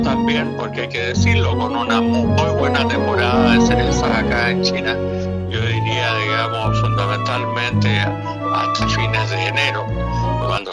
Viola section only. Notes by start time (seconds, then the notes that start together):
0.42 C#4 F4
0.78 C#4 F4
1.52 C#4 F#4
1.87 C#4 F#4
2.60 C#4 F4
2.95 C#4 F4
3.32 C#4 F#4
3.68 D#4 F#4
4.04 C#4 F4
4.41 C#4 F#4
5.90 E5
6.26 C#5
6.62 D5
6.99 E5
7.35 D5
7.71 B4
8.07 E5
9.52 C#5
9.87 C#5
10.23 D#5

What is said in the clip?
también, porque hay que decirlo, con una muy buena temporada de cerezas acá en China, yo diría, digamos, fundamentalmente hasta fines de enero, cuando